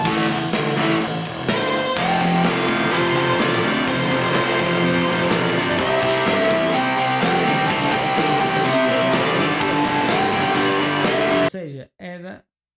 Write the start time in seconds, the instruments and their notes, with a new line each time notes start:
0.05 picked electric bass A1, overdriven electric guitar A2 E3 A3, kick, crash
0.29 picked electric bass E2, crash
0.53 picked electric bass A1, snare, crash
0.76 picked electric bass A1, overdriven electric guitar A2 E3 A3, crash
1.01 picked electric bass A1, crash
1.25 picked electric bass E1, crash
1.48 picked electric bass G1, lead electric guitar C5, snare, crash
1.73 crash
1.96 picked electric bass F1, overdriven electric guitar F2 C3 F3, lead electric guitar G5, kick, open hi-hat
2.20 picked electric bass F1, overdriven electric guitar F2 C3 F3, kick, open hi-hat
2.44 picked electric bass C2, overdriven electric guitar F2 C3 F3, lead electric guitar F5, snare, open hi-hat
2.67 picked electric bass A1, overdriven electric guitar F2 C3 F3, kick, open hi-hat
2.91 overdriven electric guitar F2 C3 F3, picked electric bass F2, lead electric guitar C5, open hi-hat
3.15 picked electric bass F1, overdriven electric guitar F2 C3 F3, open hi-hat
3.39 picked electric bass A1, overdriven electric guitar F2 C3 F3, lead electric guitar D5, snare, open hi-hat
3.63 picked electric bass D2, overdriven electric guitar F2 C3 F3, open hi-hat
3.87 picked electric bass F1, overdriven electric guitar F2 C3 F3, lead electric guitar C5, kick, open hi-hat
4.11 picked electric bass F1, overdriven electric guitar F2 C3 F3, kick, open hi-hat
4.24 snare
4.34 picked electric bass C2, overdriven electric guitar F2 C3 F3, lead electric guitar C5, snare, open hi-hat
4.58 picked electric bass A1, overdriven electric guitar F2 C3 F3, kick, open hi-hat
4.83 overdriven electric guitar F2 C3 F3, picked electric bass F2, open hi-hat
5.07 picked electric bass F1, overdriven electric guitar F2 C3 F3, open hi-hat
5.29 picked electric bass A1, overdriven electric guitar F2 C3 F3, lead electric guitar D5, snare, open hi-hat
5.54 picked electric bass D2, overdriven electric guitar F2 C3 F3, open hi-hat
5.77 picked electric bass C2, overdriven electric guitar C3 G3 C4, lead electric guitar E5, kick, open hi-hat
6.02 picked electric bass C2, overdriven electric guitar C3 G3 C4, kick
6.25 picked electric bass G2, overdriven electric guitar C3 G3 C4, lead electric guitar E5, snare, open hi-hat
6.48 picked electric bass E2, overdriven electric guitar C3 G3 C4, kick, open hi-hat
6.73 overdriven electric guitar C3 G3 C4, picked electric bass C3, lead electric guitar G5, open hi-hat
6.97 picked electric bass C2, overdriven electric guitar C3 G3 C4, open hi-hat
7.21 picked electric bass F2, overdriven electric guitar C3 G3 C4, lead electric guitar G5, snare, open hi-hat
7.44 picked electric bass A1, overdriven electric guitar C3 G3 C4, open hi-hat
7.68 picked electric bass C2, overdriven electric guitar C3 G3 C4, lead electric guitar A5, kick, open hi-hat
7.92 picked electric bass C2, overdriven electric guitar C3 G3 C4, lead electric guitar G5, kick, open hi-hat
8.06 snare
8.17 picked electric bass G2, overdriven electric guitar C3 G3 C4, snare, open hi-hat
8.41 picked electric bass E2, overdriven electric guitar C3 G3 C4, lead electric guitar G5, kick, open hi-hat
8.54 snare
8.65 picked electric bass C3, overdriven electric guitar C3 G3 C4, lead electric guitar E5, open hi-hat
8.89 picked electric bass C2, overdriven electric guitar C3 G3 C4, open hi-hat
9.13 picked electric bass A1, overdriven electric guitar C3 G3 C4, lead electric guitar D5, snare, open hi-hat
9.37 picked electric bass G1, overdriven electric guitar G2 D3 G3, open hi-hat
9.60 picked electric bass G1, overdriven electric guitar G2 D3 G3, lead electric guitar A5, kick, crash
9.84 picked electric bass G1, overdriven electric guitar G2 D3 G3, kick, open hi-hat
10.08 picked electric bass D2, overdriven electric guitar G2 D3 G3, lead electric guitar G5, snare, open hi-hat
10.32 picked electric bass B1, overdriven electric guitar G2 D3 G3, kick, open hi-hat
10.54 picked electric bass G2, overdriven electric guitar G2 D3 G3, lead electric guitar D5, open hi-hat
10.79 picked electric bass G1, overdriven electric guitar G2 D3 G3, open hi-hat
11.03 picked electric bass C2, overdriven electric guitar G2 D3 G3, lead electric guitar E5, snare, open hi-hat
11.27 picked electric bass F1, overdriven electric guitar G2 D3 G3, open hi-hat